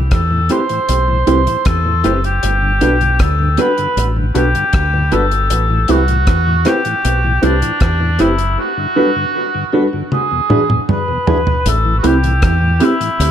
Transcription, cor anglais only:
0.14 0.53 A4 medium
0.51 1.68 C5 loud
1.67 2.24 A4 loud
2.25 3.24 G4 loud
3.22 3.62 A4 medium
3.60 4.09 B4 loud
4.37 5.15 G4 loud
5.13 5.92 A4 loud
5.91 6.69 F#4 loud
6.68 7.45 G4 loud
7.44 8.23 D4 medium
8.21 8.59 E4 medium
8.60 9.82 F#4 loud
10.13 10.85 G#4 medium
10.92 11.70 B4 medium
11.68 11.98 A4 medium
11.99 12.08 F#4 medium
12.07 12.85 G4 loud
12.84 13.30 E4 loud

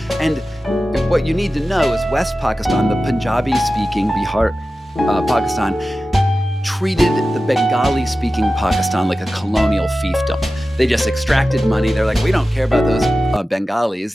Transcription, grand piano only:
0.00 2.66 C#3 soft
0.00 2.67 F#3 soft
0.00 2.67 B3 soft
0.00 2.67 E4 soft
0.00 1.79 E5 medium
0.10 0.68 C#5 medium
0.65 2.68 G#3 soft
0.65 0.96 D5 medium
0.69 2.68 A3 soft
0.69 2.69 F#4 soft
0.95 1.84 C#5 medium
1.79 2.69 E5 medium
2.65 4.39 C#3 soft
2.65 4.40 F#3 soft
2.65 4.40 B3 soft
2.65 4.40 E4 soft
2.65 3.48 F#5 medium
3.52 4.11 G#5 medium
4.09 5.78 A5 medium
4.95 6.12 E3 soft
4.95 6.13 A3 soft
4.95 6.13 D4 soft
4.95 5.25 G#5 medium
5.01 6.14 F#4 soft
5.28 5.95 G#4 soft
5.28 6.10 F#5 medium
5.71 6.31 A4 soft
6.14 6.96 G5 medium
6.96 7.48 E3 soft
6.96 7.49 A3 soft
6.96 7.50 D4 soft
6.96 7.50 F#4 medium
7.00 7.52 A5 medium
7.56 8.32 F#5 medium
8.34 8.42 F#5 medium
8.42 8.69 G5 medium
8.70 9.52 F#5 medium
9.57 10.15 E5 medium
10.14 11.02 C#5 medium
11.01 11.35 C5 medium
11.37 11.49 C#5 soft
11.50 11.62 C5 medium
11.62 11.74 A4 soft
11.74 11.86 C5 medium
12.71 13.36 E3 medium
12.71 13.36 A3 medium
12.71 13.36 D4 medium
12.71 13.36 F#4 medium
12.71 12.99 E5 medium
13.02 13.36 F#5 medium

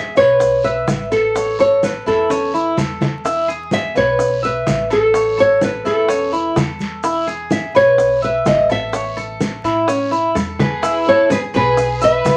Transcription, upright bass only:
0.00 0.10 E2 medium
0.17 0.84 B1 medium
0.88 2.00 A1 medium
2.06 2.73 E2 medium
2.78 3.90 E2 medium
3.96 4.63 B1 medium
4.67 5.79 A1 medium
5.85 6.52 E2 medium
6.56 7.68 E2 medium
7.75 8.42 B1 medium
8.46 9.58 A1 medium
9.64 10.31 A2 medium
10.35 11.47 E2 medium
11.54 12.21 B1 medium
12.25 12.37 A1 medium

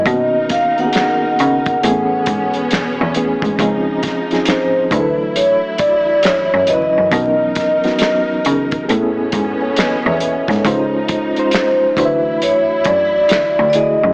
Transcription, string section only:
0.05 1.80 D#4 medium
0.05 1.80 A#4 medium
1.82 3.57 B2 medium
1.82 3.57 B3 medium
1.82 3.57 C#4 medium
3.58 4.90 C#3 medium
3.58 4.90 F3 medium
3.58 4.90 D#4 medium
4.90 8.84 E3 medium
4.90 7.09 F#3 medium
4.90 7.09 E4 medium
7.11 8.86 D#4 medium
7.11 8.86 A#4 medium
8.88 10.63 B2 medium
8.88 10.63 B3 medium
8.88 10.63 C#4 medium
10.64 11.95 C#3 medium
10.64 11.95 F3 medium
10.64 11.96 D#4 medium
11.96 14.13 E3 medium
11.96 14.13 F#3 medium
11.96 14.13 E4 medium

